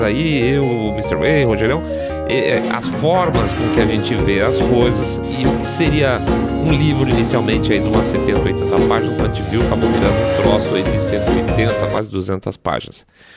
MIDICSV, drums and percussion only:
0, 0, Header, 1, 2, 480
1, 0, Start_track
1, 0, Tempo, 417537
1, 1923, Time_signature, 4, 2, 24, 8
1, 13778, End_track
2, 0, Start_track
2, 0, Title_t, "Drums"
2, 2892, Note_on_c, 9, 38, 43
2, 3007, Note_off_c, 9, 38, 0
2, 3014, Note_on_c, 9, 38, 49
2, 3129, Note_off_c, 9, 38, 0
2, 3248, Note_on_c, 9, 48, 53
2, 3363, Note_off_c, 9, 48, 0
2, 3363, Note_on_c, 9, 47, 72
2, 3478, Note_off_c, 9, 47, 0
2, 3606, Note_on_c, 9, 43, 72
2, 3721, Note_off_c, 9, 43, 0
2, 3724, Note_on_c, 9, 43, 75
2, 3839, Note_off_c, 9, 43, 0
2, 3846, Note_on_c, 9, 49, 91
2, 3848, Note_on_c, 9, 36, 104
2, 3961, Note_off_c, 9, 49, 0
2, 3963, Note_off_c, 9, 36, 0
2, 4083, Note_on_c, 9, 46, 50
2, 4198, Note_off_c, 9, 46, 0
2, 4324, Note_on_c, 9, 42, 69
2, 4329, Note_on_c, 9, 36, 98
2, 4334, Note_on_c, 9, 38, 98
2, 4439, Note_off_c, 9, 42, 0
2, 4444, Note_off_c, 9, 36, 0
2, 4449, Note_off_c, 9, 38, 0
2, 4561, Note_on_c, 9, 46, 70
2, 4676, Note_off_c, 9, 46, 0
2, 4810, Note_on_c, 9, 36, 100
2, 4812, Note_on_c, 9, 42, 67
2, 4925, Note_off_c, 9, 36, 0
2, 4926, Note_off_c, 9, 42, 0
2, 5049, Note_on_c, 9, 46, 79
2, 5164, Note_off_c, 9, 46, 0
2, 5281, Note_on_c, 9, 42, 64
2, 5287, Note_on_c, 9, 36, 119
2, 5292, Note_on_c, 9, 38, 108
2, 5396, Note_off_c, 9, 42, 0
2, 5402, Note_off_c, 9, 36, 0
2, 5407, Note_off_c, 9, 38, 0
2, 5529, Note_on_c, 9, 46, 56
2, 5532, Note_on_c, 9, 36, 96
2, 5644, Note_off_c, 9, 46, 0
2, 5647, Note_off_c, 9, 36, 0
2, 5770, Note_on_c, 9, 42, 67
2, 5885, Note_off_c, 9, 42, 0
2, 6011, Note_on_c, 9, 46, 54
2, 6126, Note_off_c, 9, 46, 0
2, 6254, Note_on_c, 9, 36, 95
2, 6254, Note_on_c, 9, 42, 65
2, 6264, Note_on_c, 9, 38, 105
2, 6369, Note_off_c, 9, 36, 0
2, 6369, Note_off_c, 9, 42, 0
2, 6379, Note_off_c, 9, 38, 0
2, 6489, Note_on_c, 9, 46, 65
2, 6604, Note_off_c, 9, 46, 0
2, 6734, Note_on_c, 9, 36, 107
2, 6737, Note_on_c, 9, 42, 68
2, 6849, Note_off_c, 9, 36, 0
2, 6851, Note_off_c, 9, 42, 0
2, 6977, Note_on_c, 9, 46, 68
2, 7092, Note_off_c, 9, 46, 0
2, 7209, Note_on_c, 9, 36, 120
2, 7212, Note_on_c, 9, 42, 65
2, 7223, Note_on_c, 9, 38, 104
2, 7324, Note_off_c, 9, 36, 0
2, 7327, Note_off_c, 9, 42, 0
2, 7338, Note_off_c, 9, 38, 0
2, 7453, Note_on_c, 9, 46, 60
2, 7568, Note_off_c, 9, 46, 0
2, 7689, Note_on_c, 9, 42, 64
2, 7692, Note_on_c, 9, 36, 107
2, 7804, Note_off_c, 9, 42, 0
2, 7807, Note_off_c, 9, 36, 0
2, 7926, Note_on_c, 9, 46, 60
2, 8041, Note_off_c, 9, 46, 0
2, 8166, Note_on_c, 9, 42, 61
2, 8170, Note_on_c, 9, 36, 100
2, 8175, Note_on_c, 9, 38, 104
2, 8281, Note_off_c, 9, 42, 0
2, 8285, Note_off_c, 9, 36, 0
2, 8290, Note_off_c, 9, 38, 0
2, 8402, Note_on_c, 9, 46, 67
2, 8517, Note_off_c, 9, 46, 0
2, 8648, Note_on_c, 9, 36, 104
2, 8649, Note_on_c, 9, 42, 67
2, 8763, Note_off_c, 9, 36, 0
2, 8764, Note_off_c, 9, 42, 0
2, 8886, Note_on_c, 9, 46, 69
2, 9001, Note_off_c, 9, 46, 0
2, 9120, Note_on_c, 9, 42, 59
2, 9123, Note_on_c, 9, 36, 112
2, 9131, Note_on_c, 9, 38, 106
2, 9235, Note_off_c, 9, 42, 0
2, 9237, Note_off_c, 9, 36, 0
2, 9246, Note_off_c, 9, 38, 0
2, 9361, Note_on_c, 9, 46, 61
2, 9476, Note_off_c, 9, 46, 0
2, 9604, Note_on_c, 9, 36, 107
2, 9605, Note_on_c, 9, 42, 69
2, 9719, Note_off_c, 9, 36, 0
2, 9720, Note_off_c, 9, 42, 0
2, 9843, Note_on_c, 9, 46, 54
2, 9958, Note_off_c, 9, 46, 0
2, 10079, Note_on_c, 9, 42, 60
2, 10084, Note_on_c, 9, 36, 99
2, 10088, Note_on_c, 9, 38, 116
2, 10194, Note_off_c, 9, 42, 0
2, 10199, Note_off_c, 9, 36, 0
2, 10203, Note_off_c, 9, 38, 0
2, 10323, Note_on_c, 9, 46, 67
2, 10438, Note_off_c, 9, 46, 0
2, 10564, Note_on_c, 9, 36, 103
2, 10568, Note_on_c, 9, 42, 57
2, 10679, Note_off_c, 9, 36, 0
2, 10683, Note_off_c, 9, 42, 0
2, 10804, Note_on_c, 9, 46, 72
2, 10919, Note_off_c, 9, 46, 0
2, 11040, Note_on_c, 9, 36, 127
2, 11048, Note_on_c, 9, 38, 60
2, 11155, Note_off_c, 9, 36, 0
2, 11163, Note_off_c, 9, 38, 0
2, 11287, Note_on_c, 9, 38, 87
2, 11402, Note_off_c, 9, 38, 0
2, 11406, Note_on_c, 9, 38, 96
2, 11521, Note_off_c, 9, 38, 0
2, 11521, Note_on_c, 9, 49, 96
2, 11523, Note_on_c, 9, 36, 110
2, 11636, Note_off_c, 9, 49, 0
2, 11638, Note_off_c, 9, 36, 0
2, 11759, Note_on_c, 9, 46, 62
2, 11874, Note_off_c, 9, 46, 0
2, 11997, Note_on_c, 9, 51, 51
2, 12001, Note_on_c, 9, 44, 62
2, 12002, Note_on_c, 9, 36, 107
2, 12007, Note_on_c, 9, 38, 108
2, 12112, Note_off_c, 9, 51, 0
2, 12116, Note_off_c, 9, 44, 0
2, 12117, Note_off_c, 9, 36, 0
2, 12122, Note_off_c, 9, 38, 0
2, 12232, Note_on_c, 9, 46, 74
2, 12347, Note_off_c, 9, 46, 0
2, 12478, Note_on_c, 9, 44, 58
2, 12480, Note_on_c, 9, 36, 105
2, 12481, Note_on_c, 9, 51, 56
2, 12593, Note_off_c, 9, 44, 0
2, 12595, Note_off_c, 9, 36, 0
2, 12596, Note_off_c, 9, 51, 0
2, 12719, Note_on_c, 9, 46, 83
2, 12834, Note_off_c, 9, 46, 0
2, 12953, Note_on_c, 9, 51, 50
2, 12955, Note_on_c, 9, 36, 127
2, 12955, Note_on_c, 9, 44, 66
2, 12964, Note_on_c, 9, 38, 109
2, 13068, Note_off_c, 9, 51, 0
2, 13070, Note_off_c, 9, 36, 0
2, 13070, Note_off_c, 9, 44, 0
2, 13079, Note_off_c, 9, 38, 0
2, 13194, Note_on_c, 9, 46, 61
2, 13197, Note_on_c, 9, 36, 109
2, 13309, Note_off_c, 9, 46, 0
2, 13312, Note_off_c, 9, 36, 0
2, 13432, Note_on_c, 9, 51, 60
2, 13433, Note_on_c, 9, 44, 64
2, 13547, Note_off_c, 9, 51, 0
2, 13548, Note_off_c, 9, 44, 0
2, 13670, Note_on_c, 9, 46, 63
2, 13778, Note_off_c, 9, 46, 0
2, 13778, End_track
0, 0, End_of_file